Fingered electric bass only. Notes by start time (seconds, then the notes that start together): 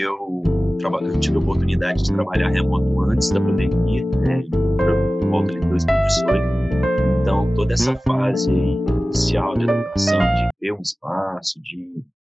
0.45 G1
1.14 D2
1.41 G1
1.54 F1
1.95 G1
2.08 G2
2.35 C2
3.31 G2
3.58 C2
3.71 A#1
4.13 C2
4.25 C3
4.53 G1
4.81 G1
5.22 G2
5.62 E2
5.89 G1
6.31 B1
6.72 C2
6.98 C2
7.40 A#1
7.79 C3
7.95 muted fingered electric bass stroke
8.06 C3
8.47 C2
8.88 A#1
9.02 muted fingered electric bass stroke
9.15 A#1
9.56 A#2
9.96 G2
10.22 A#1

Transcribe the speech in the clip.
Eu, eu tive a oportunidade de trabalhar remoto antes da pandemia, né, por volta de 2018. Então, toda essa fase inicial de adaptação, de ter um espaço, de